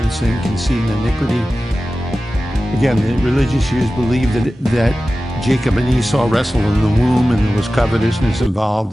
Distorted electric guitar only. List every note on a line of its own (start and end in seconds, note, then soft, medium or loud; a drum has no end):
0.00 0.23 D#3 loud
0.24 0.65 F2 medium
0.66 1.07 A#2 medium
1.08 1.28 D#3 medium
1.29 1.49 F3 loud
1.51 1.70 A#2 medium
1.73 2.13 F2 loud
2.13 2.33 A#2 loud
2.34 2.55 F2 loud
2.55 2.96 G#2 loud
2.96 3.16 F2 loud
3.18 3.59 D#3 medium
3.60 4.22 F2 medium
4.24 4.43 G#2 loud
4.44 muted distorted electric guitar stroke medium
4.66 4.85 F2 medium
4.86 5.06 D#3 loud
5.07 5.48 F2 loud
5.49 5.69 A#2 medium
5.70 5.90 F2 loud
5.91 6.32 G#2 loud
6.32 6.53 F2 loud
6.54 6.95 D#3 loud
6.95 7.37 F2 medium
7.38 7.79 A#2 loud
7.80 8.00 D#3 medium
8.00 8.20 F3 loud
8.21 8.41 A#2 medium
8.42 8.46 C3 medium
8.42 8.46 E3 loud
8.42 8.46 G3 medium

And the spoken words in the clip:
in sin, conceived in iniquity. Again, the religious Jews believed that, that Jacob and Esau wrestled in the womb and there was covetousness involved